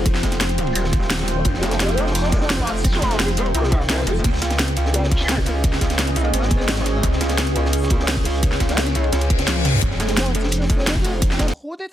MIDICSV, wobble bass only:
0, 0, Header, 1, 2, 480
1, 0, Start_track
1, 0, Key_signature, -4, "minor"
1, 0, Tempo, 348837
1, 78, Time_signature, 4, 2, 24, 8
1, 15874, End_track
2, 0, Start_track
2, 0, Title_t, "Wobble bass"
2, 0, Program_c, 0, 39
2, 0, Note_on_c, 0, 29, 93
2, 299, Note_off_c, 0, 29, 0
2, 318, Note_on_c, 0, 29, 97
2, 1019, Note_off_c, 0, 29, 0
2, 1038, Note_on_c, 0, 27, 99
2, 1979, Note_off_c, 0, 27, 0
2, 2238, Note_on_c, 0, 29, 96
2, 4139, Note_off_c, 0, 29, 0
2, 4157, Note_on_c, 0, 29, 94
2, 4858, Note_off_c, 0, 29, 0
2, 4877, Note_on_c, 0, 36, 98
2, 5579, Note_off_c, 0, 36, 0
2, 5597, Note_on_c, 0, 29, 99
2, 5819, Note_off_c, 0, 29, 0
2, 6078, Note_on_c, 0, 37, 96
2, 7979, Note_off_c, 0, 37, 0
2, 7997, Note_on_c, 0, 37, 94
2, 8699, Note_off_c, 0, 37, 0
2, 8718, Note_on_c, 0, 32, 97
2, 9659, Note_off_c, 0, 32, 0
2, 9918, Note_on_c, 0, 37, 92
2, 11819, Note_off_c, 0, 37, 0
2, 11838, Note_on_c, 0, 37, 97
2, 12539, Note_off_c, 0, 37, 0
2, 12559, Note_on_c, 0, 37, 96
2, 13019, Note_off_c, 0, 37, 0
2, 13038, Note_on_c, 0, 37, 97
2, 13499, Note_off_c, 0, 37, 0
2, 13758, Note_on_c, 0, 29, 98
2, 15659, Note_off_c, 0, 29, 0
2, 15677, Note_on_c, 0, 29, 96
2, 15874, Note_off_c, 0, 29, 0
2, 15874, End_track
0, 0, End_of_file